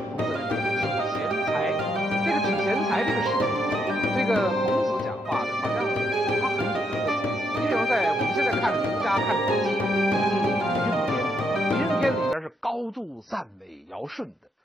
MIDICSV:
0, 0, Header, 1, 6, 480
1, 0, Start_track
1, 0, Key_signature, -3, "minor"
1, 0, Tempo, 320000
1, 765, Time_signature, 6, 3, 24, 8
1, 18495, End_track
2, 0, Start_track
2, 0, Title_t, "Hurdy-gurdy"
2, 0, Program_c, 0, 110
2, 286, Note_on_c, 0, 75, 75
2, 532, Note_off_c, 0, 75, 0
2, 532, Note_on_c, 0, 77, 74
2, 770, Note_off_c, 0, 77, 0
2, 770, Note_on_c, 0, 79, 82
2, 1250, Note_off_c, 0, 79, 0
2, 1250, Note_on_c, 0, 77, 75
2, 1497, Note_off_c, 0, 77, 0
2, 1497, Note_on_c, 0, 75, 83
2, 1962, Note_on_c, 0, 79, 75
2, 1975, Note_off_c, 0, 75, 0
2, 2215, Note_off_c, 0, 79, 0
2, 2215, Note_on_c, 0, 75, 82
2, 2690, Note_off_c, 0, 75, 0
2, 2690, Note_on_c, 0, 77, 78
2, 2936, Note_off_c, 0, 77, 0
2, 2936, Note_on_c, 0, 79, 87
2, 3434, Note_off_c, 0, 79, 0
2, 3434, Note_on_c, 0, 80, 87
2, 3672, Note_off_c, 0, 80, 0
2, 3672, Note_on_c, 0, 79, 86
2, 3793, Note_off_c, 0, 79, 0
2, 3793, Note_on_c, 0, 77, 79
2, 3891, Note_off_c, 0, 77, 0
2, 3891, Note_on_c, 0, 79, 84
2, 4161, Note_off_c, 0, 79, 0
2, 4161, Note_on_c, 0, 80, 87
2, 4411, Note_off_c, 0, 80, 0
2, 4411, Note_on_c, 0, 82, 98
2, 4897, Note_off_c, 0, 82, 0
2, 4897, Note_on_c, 0, 84, 88
2, 5130, Note_off_c, 0, 84, 0
2, 5130, Note_on_c, 0, 74, 87
2, 5620, Note_off_c, 0, 74, 0
2, 5620, Note_on_c, 0, 75, 77
2, 5853, Note_off_c, 0, 75, 0
2, 5853, Note_on_c, 0, 79, 97
2, 6561, Note_off_c, 0, 79, 0
2, 6561, Note_on_c, 0, 72, 75
2, 7454, Note_off_c, 0, 72, 0
2, 7880, Note_on_c, 0, 75, 55
2, 7982, Note_on_c, 0, 74, 78
2, 7984, Note_off_c, 0, 75, 0
2, 8459, Note_on_c, 0, 75, 79
2, 8464, Note_off_c, 0, 74, 0
2, 8703, Note_off_c, 0, 75, 0
2, 8703, Note_on_c, 0, 79, 86
2, 9181, Note_off_c, 0, 79, 0
2, 9181, Note_on_c, 0, 80, 84
2, 9403, Note_on_c, 0, 79, 90
2, 9424, Note_off_c, 0, 80, 0
2, 9880, Note_on_c, 0, 77, 86
2, 9895, Note_off_c, 0, 79, 0
2, 10131, Note_on_c, 0, 75, 88
2, 10133, Note_off_c, 0, 77, 0
2, 10623, Note_off_c, 0, 75, 0
2, 10623, Note_on_c, 0, 74, 80
2, 10852, Note_off_c, 0, 74, 0
2, 10852, Note_on_c, 0, 74, 89
2, 11330, Note_off_c, 0, 74, 0
2, 11330, Note_on_c, 0, 75, 85
2, 11581, Note_off_c, 0, 75, 0
2, 11581, Note_on_c, 0, 79, 97
2, 12055, Note_on_c, 0, 80, 89
2, 12063, Note_off_c, 0, 79, 0
2, 12294, Note_on_c, 0, 79, 98
2, 12300, Note_off_c, 0, 80, 0
2, 12789, Note_off_c, 0, 79, 0
2, 12789, Note_on_c, 0, 77, 86
2, 13021, Note_on_c, 0, 75, 88
2, 13026, Note_off_c, 0, 77, 0
2, 13264, Note_off_c, 0, 75, 0
2, 13264, Note_on_c, 0, 75, 81
2, 13526, Note_off_c, 0, 75, 0
2, 13526, Note_on_c, 0, 74, 83
2, 13769, Note_off_c, 0, 74, 0
2, 13769, Note_on_c, 0, 82, 94
2, 14252, Note_off_c, 0, 82, 0
2, 14252, Note_on_c, 0, 80, 89
2, 14492, Note_off_c, 0, 80, 0
2, 14492, Note_on_c, 0, 79, 92
2, 14725, Note_off_c, 0, 79, 0
2, 14725, Note_on_c, 0, 79, 96
2, 15198, Note_off_c, 0, 79, 0
2, 15198, Note_on_c, 0, 80, 95
2, 15472, Note_off_c, 0, 80, 0
2, 15472, Note_on_c, 0, 80, 85
2, 15699, Note_off_c, 0, 80, 0
2, 15699, Note_on_c, 0, 79, 86
2, 15920, Note_off_c, 0, 79, 0
2, 15920, Note_on_c, 0, 77, 95
2, 16163, Note_off_c, 0, 77, 0
2, 16163, Note_on_c, 0, 77, 87
2, 16388, Note_off_c, 0, 77, 0
2, 16388, Note_on_c, 0, 75, 83
2, 16626, Note_off_c, 0, 75, 0
2, 16626, Note_on_c, 0, 74, 93
2, 17113, Note_off_c, 0, 74, 0
2, 17113, Note_on_c, 0, 75, 87
2, 17336, Note_off_c, 0, 75, 0
2, 17336, Note_on_c, 0, 79, 95
2, 17591, Note_off_c, 0, 79, 0
2, 17591, Note_on_c, 0, 77, 85
2, 17858, Note_off_c, 0, 77, 0
2, 17858, Note_on_c, 0, 75, 80
2, 18084, Note_off_c, 0, 75, 0
2, 18084, Note_on_c, 0, 72, 77
2, 18495, Note_off_c, 0, 72, 0
2, 18495, End_track
3, 0, Start_track
3, 0, Title_t, "Oud"
3, 0, Program_c, 1, 24
3, 276, Note_on_c, 1, 63, 62
3, 503, Note_off_c, 1, 63, 0
3, 509, Note_on_c, 1, 65, 68
3, 739, Note_off_c, 1, 65, 0
3, 745, Note_on_c, 1, 67, 67
3, 962, Note_off_c, 1, 67, 0
3, 980, Note_on_c, 1, 67, 67
3, 1223, Note_off_c, 1, 67, 0
3, 1229, Note_on_c, 1, 65, 67
3, 1458, Note_off_c, 1, 65, 0
3, 1464, Note_on_c, 1, 63, 60
3, 1955, Note_off_c, 1, 63, 0
3, 1961, Note_on_c, 1, 67, 74
3, 2202, Note_off_c, 1, 67, 0
3, 2208, Note_on_c, 1, 63, 65
3, 2690, Note_off_c, 1, 63, 0
3, 2696, Note_on_c, 1, 65, 76
3, 2925, Note_off_c, 1, 65, 0
3, 2931, Note_on_c, 1, 67, 71
3, 3158, Note_off_c, 1, 67, 0
3, 3176, Note_on_c, 1, 67, 67
3, 3414, Note_off_c, 1, 67, 0
3, 3420, Note_on_c, 1, 68, 75
3, 3666, Note_off_c, 1, 68, 0
3, 3680, Note_on_c, 1, 67, 75
3, 3764, Note_off_c, 1, 67, 0
3, 3874, Note_on_c, 1, 67, 75
3, 4126, Note_off_c, 1, 67, 0
3, 4132, Note_on_c, 1, 68, 80
3, 4379, Note_off_c, 1, 68, 0
3, 4385, Note_on_c, 1, 70, 75
3, 4621, Note_off_c, 1, 70, 0
3, 4639, Note_on_c, 1, 70, 79
3, 4877, Note_off_c, 1, 70, 0
3, 4885, Note_on_c, 1, 72, 82
3, 5106, Note_on_c, 1, 62, 79
3, 5120, Note_off_c, 1, 72, 0
3, 5313, Note_off_c, 1, 62, 0
3, 5331, Note_on_c, 1, 62, 76
3, 5555, Note_off_c, 1, 62, 0
3, 5561, Note_on_c, 1, 63, 77
3, 5803, Note_on_c, 1, 67, 77
3, 5820, Note_off_c, 1, 63, 0
3, 6277, Note_on_c, 1, 62, 69
3, 6309, Note_off_c, 1, 67, 0
3, 6516, Note_on_c, 1, 60, 63
3, 6538, Note_off_c, 1, 62, 0
3, 7432, Note_off_c, 1, 60, 0
3, 7971, Note_on_c, 1, 62, 68
3, 8470, Note_off_c, 1, 62, 0
3, 8476, Note_on_c, 1, 63, 68
3, 8710, Note_on_c, 1, 67, 71
3, 8719, Note_off_c, 1, 63, 0
3, 9199, Note_off_c, 1, 67, 0
3, 9205, Note_on_c, 1, 68, 78
3, 9423, Note_off_c, 1, 68, 0
3, 9429, Note_on_c, 1, 67, 78
3, 9659, Note_off_c, 1, 67, 0
3, 9677, Note_on_c, 1, 67, 76
3, 9903, Note_on_c, 1, 65, 76
3, 9919, Note_off_c, 1, 67, 0
3, 10125, Note_off_c, 1, 65, 0
3, 10131, Note_on_c, 1, 63, 71
3, 10598, Note_off_c, 1, 63, 0
3, 10604, Note_on_c, 1, 62, 73
3, 10844, Note_off_c, 1, 62, 0
3, 10862, Note_on_c, 1, 62, 75
3, 11310, Note_off_c, 1, 62, 0
3, 11316, Note_on_c, 1, 63, 78
3, 11561, Note_on_c, 1, 67, 82
3, 11578, Note_off_c, 1, 63, 0
3, 12044, Note_off_c, 1, 67, 0
3, 12050, Note_on_c, 1, 68, 80
3, 12280, Note_off_c, 1, 68, 0
3, 12286, Note_on_c, 1, 67, 76
3, 12513, Note_off_c, 1, 67, 0
3, 12531, Note_on_c, 1, 67, 79
3, 12765, Note_on_c, 1, 65, 78
3, 12785, Note_off_c, 1, 67, 0
3, 13005, Note_off_c, 1, 65, 0
3, 13011, Note_on_c, 1, 63, 72
3, 13494, Note_off_c, 1, 63, 0
3, 13500, Note_on_c, 1, 62, 78
3, 13726, Note_on_c, 1, 70, 80
3, 13748, Note_off_c, 1, 62, 0
3, 13919, Note_off_c, 1, 70, 0
3, 13926, Note_on_c, 1, 72, 62
3, 13966, Note_on_c, 1, 70, 83
3, 13984, Note_off_c, 1, 72, 0
3, 14196, Note_off_c, 1, 70, 0
3, 14234, Note_on_c, 1, 68, 81
3, 14451, Note_off_c, 1, 68, 0
3, 14463, Note_on_c, 1, 67, 78
3, 14681, Note_off_c, 1, 67, 0
3, 14699, Note_on_c, 1, 67, 74
3, 14918, Note_off_c, 1, 67, 0
3, 14936, Note_on_c, 1, 67, 79
3, 15170, Note_off_c, 1, 67, 0
3, 15176, Note_on_c, 1, 68, 80
3, 15388, Note_off_c, 1, 68, 0
3, 15406, Note_on_c, 1, 68, 78
3, 15658, Note_off_c, 1, 68, 0
3, 15664, Note_on_c, 1, 67, 80
3, 15894, Note_off_c, 1, 67, 0
3, 15900, Note_on_c, 1, 65, 76
3, 16106, Note_off_c, 1, 65, 0
3, 16124, Note_on_c, 1, 65, 74
3, 16376, Note_off_c, 1, 65, 0
3, 16391, Note_on_c, 1, 63, 80
3, 16615, Note_on_c, 1, 62, 71
3, 16629, Note_off_c, 1, 63, 0
3, 17281, Note_off_c, 1, 62, 0
3, 17338, Note_on_c, 1, 67, 74
3, 17580, Note_off_c, 1, 67, 0
3, 17586, Note_on_c, 1, 65, 70
3, 17822, Note_off_c, 1, 65, 0
3, 17828, Note_on_c, 1, 63, 73
3, 18054, Note_off_c, 1, 63, 0
3, 18060, Note_on_c, 1, 60, 65
3, 18495, Note_off_c, 1, 60, 0
3, 18495, End_track
4, 0, Start_track
4, 0, Title_t, "Bass clarinet"
4, 0, Program_c, 2, 71
4, 2219, Note_on_c, 2, 51, 70
4, 2663, Note_off_c, 2, 51, 0
4, 2698, Note_on_c, 2, 53, 67
4, 2930, Note_on_c, 2, 55, 71
4, 2952, Note_off_c, 2, 53, 0
4, 3414, Note_off_c, 2, 55, 0
4, 3435, Note_on_c, 2, 56, 74
4, 3668, Note_on_c, 2, 55, 81
4, 3690, Note_off_c, 2, 56, 0
4, 3764, Note_off_c, 2, 55, 0
4, 3868, Note_on_c, 2, 55, 70
4, 4123, Note_off_c, 2, 55, 0
4, 4139, Note_on_c, 2, 56, 76
4, 4346, Note_off_c, 2, 56, 0
4, 4355, Note_on_c, 2, 58, 87
4, 5038, Note_off_c, 2, 58, 0
4, 5097, Note_on_c, 2, 50, 74
4, 5201, Note_on_c, 2, 51, 60
4, 5223, Note_off_c, 2, 50, 0
4, 5282, Note_on_c, 2, 50, 78
4, 5305, Note_off_c, 2, 51, 0
4, 5811, Note_off_c, 2, 50, 0
4, 5827, Note_on_c, 2, 55, 72
4, 5936, Note_on_c, 2, 56, 65
4, 5959, Note_off_c, 2, 55, 0
4, 6029, Note_on_c, 2, 55, 79
4, 6052, Note_off_c, 2, 56, 0
4, 6546, Note_off_c, 2, 55, 0
4, 6573, Note_on_c, 2, 48, 70
4, 7460, Note_off_c, 2, 48, 0
4, 13741, Note_on_c, 2, 58, 86
4, 14217, Note_on_c, 2, 56, 78
4, 14239, Note_off_c, 2, 58, 0
4, 14448, Note_off_c, 2, 56, 0
4, 14457, Note_on_c, 2, 55, 82
4, 14566, Note_off_c, 2, 55, 0
4, 14725, Note_on_c, 2, 55, 78
4, 15191, Note_on_c, 2, 56, 88
4, 15213, Note_off_c, 2, 55, 0
4, 15424, Note_off_c, 2, 56, 0
4, 15445, Note_on_c, 2, 56, 78
4, 15546, Note_off_c, 2, 56, 0
4, 15653, Note_on_c, 2, 55, 77
4, 15877, Note_off_c, 2, 55, 0
4, 15912, Note_on_c, 2, 53, 82
4, 16127, Note_off_c, 2, 53, 0
4, 16151, Note_on_c, 2, 53, 72
4, 16402, Note_on_c, 2, 51, 73
4, 16424, Note_off_c, 2, 53, 0
4, 16600, Note_off_c, 2, 51, 0
4, 16609, Note_on_c, 2, 50, 82
4, 17084, Note_on_c, 2, 51, 72
4, 17107, Note_off_c, 2, 50, 0
4, 17305, Note_on_c, 2, 55, 78
4, 17327, Note_off_c, 2, 51, 0
4, 17556, Note_off_c, 2, 55, 0
4, 17564, Note_on_c, 2, 53, 77
4, 18010, Note_off_c, 2, 53, 0
4, 18041, Note_on_c, 2, 48, 68
4, 18495, Note_off_c, 2, 48, 0
4, 18495, End_track
5, 0, Start_track
5, 0, Title_t, "Harmonium"
5, 0, Program_c, 3, 20
5, 0, Note_on_c, 3, 48, 60
5, 0, Note_on_c, 3, 55, 53
5, 2191, Note_off_c, 3, 48, 0
5, 2198, Note_off_c, 3, 55, 0
5, 2214, Note_on_c, 3, 48, 55
5, 2220, Note_on_c, 3, 55, 55
5, 7953, Note_off_c, 3, 55, 0
5, 7960, Note_off_c, 3, 48, 0
5, 7976, Note_on_c, 3, 55, 53
5, 7983, Note_on_c, 3, 48, 56
5, 13723, Note_off_c, 3, 55, 0
5, 13732, Note_off_c, 3, 48, 0
5, 13746, Note_on_c, 3, 55, 56
5, 13754, Note_on_c, 3, 48, 62
5, 18495, Note_off_c, 3, 48, 0
5, 18495, Note_off_c, 3, 55, 0
5, 18495, End_track
6, 0, Start_track
6, 0, Title_t, "Frame drum"
6, 285, Note_on_c, 9, 64, 88
6, 435, Note_off_c, 9, 64, 0
6, 766, Note_on_c, 9, 64, 80
6, 916, Note_off_c, 9, 64, 0
6, 1241, Note_on_c, 9, 64, 76
6, 1391, Note_off_c, 9, 64, 0
6, 1480, Note_on_c, 9, 64, 23
6, 1630, Note_off_c, 9, 64, 0
6, 1723, Note_on_c, 9, 64, 70
6, 1873, Note_off_c, 9, 64, 0
6, 2213, Note_on_c, 9, 64, 64
6, 2363, Note_off_c, 9, 64, 0
6, 2686, Note_on_c, 9, 64, 68
6, 2836, Note_off_c, 9, 64, 0
6, 3169, Note_on_c, 9, 64, 70
6, 3319, Note_off_c, 9, 64, 0
6, 3659, Note_on_c, 9, 64, 67
6, 3809, Note_off_c, 9, 64, 0
6, 4617, Note_on_c, 9, 64, 80
6, 4767, Note_off_c, 9, 64, 0
6, 5100, Note_on_c, 9, 64, 83
6, 5250, Note_off_c, 9, 64, 0
6, 5579, Note_on_c, 9, 64, 82
6, 5729, Note_off_c, 9, 64, 0
6, 6052, Note_on_c, 9, 64, 84
6, 6202, Note_off_c, 9, 64, 0
6, 6536, Note_on_c, 9, 64, 81
6, 6686, Note_off_c, 9, 64, 0
6, 7018, Note_on_c, 9, 64, 75
6, 7168, Note_off_c, 9, 64, 0
6, 7491, Note_on_c, 9, 64, 76
6, 7641, Note_off_c, 9, 64, 0
6, 7979, Note_on_c, 9, 64, 74
6, 8129, Note_off_c, 9, 64, 0
6, 8469, Note_on_c, 9, 64, 74
6, 8619, Note_off_c, 9, 64, 0
6, 8940, Note_on_c, 9, 64, 79
6, 9090, Note_off_c, 9, 64, 0
6, 9426, Note_on_c, 9, 64, 77
6, 9576, Note_off_c, 9, 64, 0
6, 9904, Note_on_c, 9, 64, 75
6, 10054, Note_off_c, 9, 64, 0
6, 10390, Note_on_c, 9, 64, 76
6, 10540, Note_off_c, 9, 64, 0
6, 10857, Note_on_c, 9, 64, 72
6, 11007, Note_off_c, 9, 64, 0
6, 11352, Note_on_c, 9, 64, 78
6, 11502, Note_off_c, 9, 64, 0
6, 12312, Note_on_c, 9, 64, 78
6, 12462, Note_off_c, 9, 64, 0
6, 12554, Note_on_c, 9, 64, 24
6, 12704, Note_off_c, 9, 64, 0
6, 12792, Note_on_c, 9, 64, 84
6, 12942, Note_off_c, 9, 64, 0
6, 13263, Note_on_c, 9, 64, 79
6, 13413, Note_off_c, 9, 64, 0
6, 13749, Note_on_c, 9, 64, 75
6, 13899, Note_off_c, 9, 64, 0
6, 14216, Note_on_c, 9, 64, 83
6, 14366, Note_off_c, 9, 64, 0
6, 14697, Note_on_c, 9, 64, 80
6, 14847, Note_off_c, 9, 64, 0
6, 15174, Note_on_c, 9, 64, 81
6, 15324, Note_off_c, 9, 64, 0
6, 15660, Note_on_c, 9, 64, 79
6, 15810, Note_off_c, 9, 64, 0
6, 16128, Note_on_c, 9, 64, 80
6, 16278, Note_off_c, 9, 64, 0
6, 16615, Note_on_c, 9, 64, 74
6, 16765, Note_off_c, 9, 64, 0
6, 17077, Note_on_c, 9, 64, 78
6, 17227, Note_off_c, 9, 64, 0
6, 17556, Note_on_c, 9, 64, 85
6, 17706, Note_off_c, 9, 64, 0
6, 18038, Note_on_c, 9, 64, 84
6, 18188, Note_off_c, 9, 64, 0
6, 18284, Note_on_c, 9, 64, 28
6, 18434, Note_off_c, 9, 64, 0
6, 18495, End_track
0, 0, End_of_file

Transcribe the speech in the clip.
孔子认为举贤才，这个举贤才这个事情啊，这个孔子讲话呢，好像他很隐晦。你比如在我们现在看儒家看《礼记》，《礼记·礼运篇》，《礼运篇》里边是高度赞美尧舜的，